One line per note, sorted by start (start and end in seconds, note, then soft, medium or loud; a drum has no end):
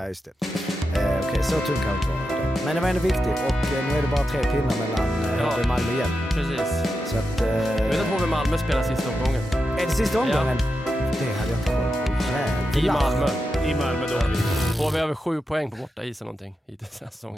0.42 snare medium
0.55 snare medium
0.68 snare medium
0.82 mid tom medium
0.95 1.16 C2 medium
0.95 1.72 C3 medium
0.95 2.79 G3 medium
0.95 1.65 C4 medium
0.95 2.79 C4 medium
0.95 1.66 E4 medium
0.95 2.79 E4 medium
0.95 1.66 G4 medium
0.95 2.79 C5 medium
0.95 1.66 E5 medium
0.95 kick loud
0.95 closed hi-hat medium
1.22 closed hi-hat medium
1.35 1.55 C2 medium
1.35 kick medium
1.49 snare loud
1.49 closed hi-hat medium
1.76 1.96 C2 medium
1.76 closed hi-hat medium
2.02 2.23 C3 medium
2.02 kick loud
2.02 closed hi-hat medium
2.29 2.82 C4 medium
2.29 2.82 E4 medium
2.29 2.82 G4 medium
2.29 2.82 E5 medium
2.29 closed hi-hat medium
2.43 2.53 C2 medium
2.56 snare loud
2.56 closed hi-hat medium
2.82 3.03 A#1 loud
2.82 open hi-hat medium
3.09 3.30 B1 loud
3.09 3.86 B2 medium
3.09 4.67 F#3 medium
3.09 3.80 B3 medium
3.09 4.67 B3 medium
3.09 3.80 D#4 medium
3.09 4.67 D#4 medium
3.09 3.80 F#4 medium
3.09 4.67 B4 medium
3.09 3.80 D#5 medium
3.09 kick loud
3.09 closed hi-hat medium
3.37 closed hi-hat medium
3.49 3.70 B1 medium
3.49 kick medium
3.63 snare loud
3.63 closed hi-hat medium
3.90 4.18 B1 medium
3.90 closed hi-hat medium
4.17 4.37 B2 loud
4.17 kick loud
4.17 closed hi-hat medium
4.43 4.95 B3 medium
4.43 4.96 D#4 medium
4.43 4.96 F#4 medium
4.43 4.96 D#5 medium
4.43 kick medium
4.43 closed hi-hat medium
4.57 4.67 B1 medium
4.70 snare loud
4.70 closed hi-hat medium
4.97 5.37 E2 medium
4.97 5.73 E3 medium
4.97 7.07 G3 medium
4.97 5.83 B3 medium
4.97 7.07 B3 medium
4.97 5.83 E4 medium
4.97 7.07 E4 medium
4.97 5.83 G4 medium
4.97 7.07 B4 medium
4.97 5.83 E5 loud
4.97 kick loud
4.97 open hi-hat medium
5.24 closed hi-hat medium
5.51 closed hi-hat medium
5.64 5.84 E2 medium
5.64 kick medium
5.78 snare loud
5.78 closed hi-hat medium
6.04 6.24 E2 medium
6.04 closed hi-hat medium
6.31 6.51 E3 medium
6.31 kick loud
6.31 closed hi-hat medium
6.57 7.10 B3 medium
6.57 7.10 E4 medium
6.57 7.11 G4 medium
6.57 7.11 E5 medium
6.57 closed hi-hat medium
6.71 6.81 E2 medium
6.85 snare loud
6.85 closed hi-hat medium
7.11 7.31 G#1 medium
7.11 open hi-hat medium
7.38 7.58 A1 medium
7.38 8.15 A2 medium
7.38 9.22 A3 medium
7.38 8.08 C4 medium
7.38 9.22 C4 medium
7.38 9.22 E4 medium
7.38 8.08 A4 medium
7.38 8.09 B4 medium
7.38 9.22 C5 medium
7.38 8.09 E5 medium
7.38 kick loud
7.38 closed hi-hat medium
7.65 closed hi-hat medium
7.78 7.98 A1 medium
7.78 kick medium
7.92 snare loud
7.92 closed hi-hat medium
8.19 8.39 A1 medium
8.19 closed hi-hat medium
8.45 8.55 A2 medium
8.45 kick medium
8.45 closed hi-hat medium
8.59 8.69 A1 medium
8.72 9.25 C4 medium
8.72 9.25 A4 medium
8.72 9.25 B4 medium
8.72 9.25 E5 medium
8.72 kick medium
8.72 closed hi-hat medium
8.86 8.96 B1 medium
8.99 snare loud
8.99 closed hi-hat medium
9.12 9.22 A1 medium
9.25 9.46 A2 medium
9.25 kick medium
9.25 open hi-hat medium
9.52 9.73 C2 medium
9.52 10.29 C3 medium
9.52 11.36 G3 medium
9.52 10.22 C4 medium
9.52 11.36 C4 medium
9.52 10.23 E4 medium
9.52 11.36 E4 medium
9.52 10.23 G4 medium
9.52 11.36 C5 medium
9.52 10.23 E5 medium
9.52 kick loud
9.52 closed hi-hat medium
9.79 closed hi-hat medium
9.92 10.13 C2 medium
9.92 kick medium
10.06 snare loud
10.06 closed hi-hat medium
10.33 10.53 C2 medium
10.33 closed hi-hat medium
10.59 10.80 C3 loud
10.59 kick loud
10.59 closed hi-hat medium
10.86 11.39 C4 medium
10.86 11.39 E4 medium
10.86 11.39 G4 medium
10.86 11.39 E5 medium
10.86 closed hi-hat medium
11.00 11.10 C2 medium
11.13 snare loud
11.13 closed hi-hat medium
11.39 11.60 A#1 medium
11.39 open hi-hat medium
11.66 11.87 B1 medium
11.66 12.43 B2 medium
11.66 13.24 F#3 medium
11.66 12.37 B3 medium
11.66 13.24 B3 medium
11.66 13.24 D#4 medium
11.66 12.37 D#4 medium
11.66 12.37 F#4 medium
11.66 13.24 B4 medium
11.66 12.37 D#5 medium
11.66 kick loud
11.66 closed hi-hat medium
11.93 closed hi-hat medium
12.06 12.27 B1 medium
12.06 kick loud
12.20 snare loud
12.20 closed hi-hat medium
12.47 12.75 B1 medium
12.47 closed hi-hat medium
12.74 12.94 B2 loud
12.74 kick loud
12.74 closed hi-hat medium
13.00 13.52 B3 medium
13.00 13.53 D#4 medium
13.00 13.53 F#4 medium
13.00 13.54 D#5 medium
13.00 kick medium
13.00 closed hi-hat medium
13.14 13.24 B1 medium
13.27 snare loud
13.27 closed hi-hat medium
13.54 13.94 E2 medium
13.54 14.31 E3 medium
13.54 14.74 G3 medium
13.54 14.40 B3 medium
13.54 14.74 B3 medium
13.54 14.74 E4 medium
13.54 14.40 E4 medium
13.54 14.40 G4 medium
13.54 14.74 B4 medium
13.54 14.40 E5 medium
13.54 kick loud
13.54 open hi-hat medium
13.81 closed hi-hat medium
14.08 closed hi-hat medium
14.21 14.41 E2 medium
14.21 kick medium
14.35 snare loud
14.35 closed hi-hat medium
14.61 14.74 E2 medium
14.61 closed hi-hat medium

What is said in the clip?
Ja, just det. Eh, Okej, så tung kan det inte vara då. Nej. Men det var ändå viktigt och eh, nu är det bara tre pinnar mellan eh, Ja. HV och Malmö igen. Precis. Så att... Eh, Du vet att HV Malmö spelar sista omgången? är det sista omgången? Oh, det hade jag inte koll på. Oh, Herregud. I jävlar! Malmö. I Malmö, då Ja. åker vi dit. HV har över sju poäng på borta is eller någonting hittills den här säsongen.